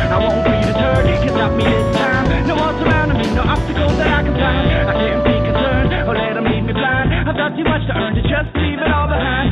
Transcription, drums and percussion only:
0.15 kick loud
0.30 ride medium
0.62 snare loud
0.62 ride medium
0.62 tambourine medium
0.81 kick medium
0.95 kick loud
0.95 ride medium
0.95 triangle medium
1.15 snare soft
1.28 ride medium
1.46 kick loud
1.60 kick medium
1.60 ride medium
1.60 triangle medium
1.79 triangle medium
1.93 snare loud
1.93 ride medium
1.93 tambourine medium
2.13 snare medium
2.25 ride medium
2.45 snare soft
2.58 ride medium
2.91 kick medium
2.91 ride medium
3.09 kick medium
3.23 snare loud
3.23 ride medium
3.23 tambourine medium
3.56 ride medium
3.56 triangle medium
3.88 kick loud
3.88 snare loud
3.88 open hi-hat medium

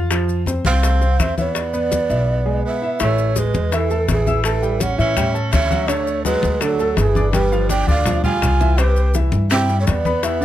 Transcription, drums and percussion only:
0.11 high bongo medium
0.11 high conga soft
0.11 maracas medium
0.28 high conga soft
0.28 maracas soft
0.46 high bongo medium
0.46 high conga medium
0.46 maracas medium
0.65 high bongo soft
0.65 high conga medium
0.65 maracas soft
0.83 high bongo medium
0.83 high conga soft
0.83 maracas medium
1.01 high bongo soft
1.01 high conga soft
1.01 maracas soft
1.20 high bongo medium
1.20 low bongo medium
1.20 high conga medium
1.20 maracas medium
1.38 high bongo soft
1.38 high conga medium
1.38 maracas soft
1.55 high bongo medium
1.55 high conga soft
1.55 maracas medium
1.74 high conga soft
1.74 maracas soft
1.91 high bongo medium
1.91 high conga medium
1.91 maracas medium
2.10 high bongo soft
2.10 high conga soft
2.10 maracas soft
3.00 high bongo medium
3.00 high conga soft
3.00 maracas medium
3.18 high conga soft
3.18 maracas soft
3.36 high bongo medium
3.36 high conga medium
3.36 maracas medium
3.54 high bongo soft
3.54 high conga medium
3.54 maracas soft
3.72 high bongo medium
3.72 high conga soft
3.72 maracas medium
3.90 high bongo soft
3.90 high conga soft
3.90 maracas soft
4.08 high bongo medium
4.08 low bongo medium
4.08 high conga medium
4.08 maracas medium
4.26 high bongo soft
4.26 high conga medium
4.26 maracas soft
4.44 high bongo medium
4.44 high conga soft
4.44 maracas medium
4.62 high conga soft
4.62 maracas soft
4.80 high bongo medium
4.80 high conga medium
4.80 maracas medium
4.99 high bongo soft
4.99 high conga soft
4.99 maracas soft
5.17 high bongo medium
5.17 high conga soft
5.17 low conga medium
5.17 maracas medium
5.35 high conga soft
5.35 maracas soft
5.53 high bongo medium
5.53 low bongo medium
5.53 high conga medium
5.53 maracas medium
5.71 high bongo soft
5.71 high conga medium
5.71 maracas soft
5.88 high bongo medium
5.88 maracas medium
6.07 high conga soft
6.07 maracas soft
6.25 high bongo medium
6.25 high conga medium
6.25 maracas medium
6.43 high bongo soft
6.43 high conga medium
6.43 maracas soft
6.61 high bongo medium
6.61 high conga soft
6.61 maracas medium
6.79 high bongo soft
6.79 high conga soft
6.79 maracas soft
6.97 high bongo medium
6.97 low bongo medium
6.97 high conga medium
6.97 maracas medium
7.15 high bongo soft
7.15 high conga medium
7.15 maracas soft
7.33 high bongo medium
7.33 high conga medium
7.33 maracas medium
7.52 maracas soft
7.69 high bongo medium
7.69 high conga medium
7.69 maracas medium
7.87 high bongo soft
7.87 high conga medium
7.87 maracas soft
8.05 high bongo medium
8.05 low conga medium
8.05 maracas medium
8.24 low conga medium
8.24 maracas soft
8.42 high bongo medium
8.42 low bongo medium
8.42 low conga medium
8.42 maracas medium
8.60 high bongo soft
8.60 low conga medium
8.60 maracas soft
8.78 high bongo medium
8.78 high conga soft
8.78 maracas medium
8.96 high conga soft
8.96 maracas soft
9.14 high bongo medium
9.14 high conga medium
9.14 maracas medium
9.32 high bongo soft
9.32 high conga medium
9.32 maracas soft
9.51 high bongo medium
9.51 high conga soft
9.51 maracas medium
9.68 high bongo soft
9.68 high conga soft
9.68 maracas soft
9.87 high bongo medium
9.87 low bongo medium
9.87 high conga medium
9.87 maracas medium
10.05 high bongo soft
10.05 high conga medium
10.05 maracas soft
10.23 high bongo medium
10.23 high conga soft
10.23 maracas medium

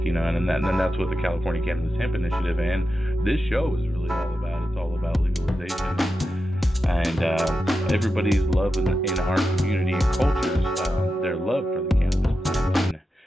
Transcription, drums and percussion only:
5.15 kick loud
5.36 closed hi-hat medium
5.48 low conga medium
5.69 shaker medium
5.78 closed hi-hat medium
5.99 snare loud
5.99 clap medium
6.20 closed hi-hat medium
6.20 high conga medium
6.20 shaker soft
6.63 kick loud
6.63 open hi-hat medium
6.75 shaker medium
6.84 kick loud
7.05 snare medium
7.05 closed hi-hat medium
7.18 low conga medium
7.38 shaker medium
7.47 closed hi-hat medium
7.68 snare loud
7.68 clap medium
7.89 closed hi-hat medium
7.89 high conga loud
8.02 closed hi-hat soft
8.02 shaker medium
8.32 kick loud
8.32 open hi-hat medium
8.53 kick loud
8.74 closed hi-hat medium
8.86 low conga medium
9.07 shaker medium
9.16 closed hi-hat medium
9.37 snare loud
9.37 clap medium
9.58 closed hi-hat medium
9.58 high conga medium
9.58 shaker medium
10.01 kick loud
10.01 open hi-hat medium
10.13 shaker medium
10.22 kick loud
10.43 snare medium
10.43 closed hi-hat medium
10.55 kick medium
10.55 low conga medium
10.76 shaker medium
10.85 closed hi-hat medium
11.91 kick loud
12.12 closed hi-hat medium
12.24 kick medium
12.24 low conga medium
12.45 high conga medium
12.45 shaker medium
12.54 open hi-hat medium
12.75 snare loud
12.75 clap medium

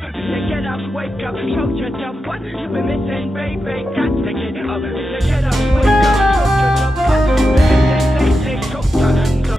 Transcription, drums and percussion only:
5.20 kick soft
5.20 open hi-hat soft
5.51 snare soft
5.51 closed hi-hat medium
5.71 kick soft
5.83 kick soft
5.83 open hi-hat soft
6.02 snare soft
6.13 cross-stick medium
6.13 closed hi-hat soft
6.33 open hi-hat soft
6.45 kick soft
6.45 open hi-hat soft
6.76 closed hi-hat medium
6.96 open hi-hat soft
7.07 kick soft
7.07 open hi-hat soft
7.37 cross-stick medium
7.37 closed hi-hat medium
7.57 kick medium
7.57 crash medium
8.00 closed hi-hat medium
8.19 open hi-hat soft
8.31 kick soft
8.31 open hi-hat soft
8.62 cross-stick medium
8.62 closed hi-hat medium
8.82 open hi-hat soft
8.93 kick soft
8.93 open hi-hat soft
9.25 closed hi-hat medium
9.44 open hi-hat soft

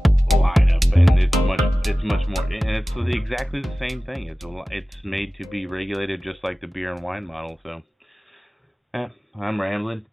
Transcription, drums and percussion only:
0.05 kick loud
0.31 closed hi-hat medium
0.56 kick loud
0.82 closed hi-hat medium
1.08 kick loud
1.33 closed hi-hat medium
1.59 kick loud
1.84 closed hi-hat medium
2.10 kick loud
2.36 closed hi-hat medium
2.61 kick loud
2.87 closed hi-hat medium
3.13 kick loud
3.38 closed hi-hat medium
3.64 kick loud
3.90 closed hi-hat medium
4.15 kick loud
4.41 closed hi-hat medium
4.67 kick loud
4.92 closed hi-hat medium
5.18 kick loud
5.43 closed hi-hat medium
5.69 kick loud
5.95 closed hi-hat medium
6.20 kick medium
6.46 closed hi-hat medium
6.72 kick loud
6.97 closed hi-hat medium
7.23 kick loud
7.49 closed hi-hat medium

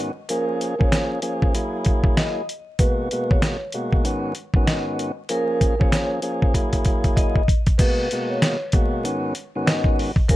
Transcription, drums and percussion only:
0.29 closed hi-hat loud
0.61 closed hi-hat medium
0.81 kick loud
0.92 snare loud
0.92 closed hi-hat medium
1.22 closed hi-hat medium
1.42 kick medium
1.55 closed hi-hat medium
1.84 kick medium
1.84 closed hi-hat medium
2.04 kick medium
2.17 snare loud
2.17 closed hi-hat medium
2.49 closed hi-hat medium
2.79 kick loud
2.79 closed hi-hat loud
3.11 closed hi-hat medium
3.31 kick loud
3.42 snare loud
3.42 closed hi-hat medium
3.72 closed hi-hat medium
3.92 kick medium
4.05 closed hi-hat medium
4.35 closed hi-hat medium
4.54 kick medium
4.68 snare loud
4.68 closed hi-hat medium
4.99 closed hi-hat medium
5.29 closed hi-hat loud
5.61 kick medium
5.61 closed hi-hat medium
5.81 kick loud
5.92 snare loud
5.92 closed hi-hat medium
6.22 closed hi-hat medium
6.42 kick medium
6.54 kick medium
6.54 closed hi-hat medium
6.73 kick medium
6.73 closed hi-hat medium
6.85 kick medium
6.85 closed hi-hat medium
7.04 kick medium
7.04 closed hi-hat soft
7.17 kick medium
7.17 closed hi-hat medium
7.35 kick medium
7.48 kick medium
7.48 closed hi-hat medium
7.66 kick medium
7.66 closed hi-hat medium
7.79 kick loud
7.79 closed hi-hat loud
7.79 crash loud
8.11 closed hi-hat medium
8.42 snare loud
8.42 closed hi-hat medium
8.72 kick loud
8.72 closed hi-hat medium
9.05 closed hi-hat medium
9.35 closed hi-hat medium
9.67 snare loud
9.67 closed hi-hat medium
9.84 kick loud
9.99 open hi-hat soft
10.16 kick medium
10.29 kick loud
10.29 closed hi-hat loud

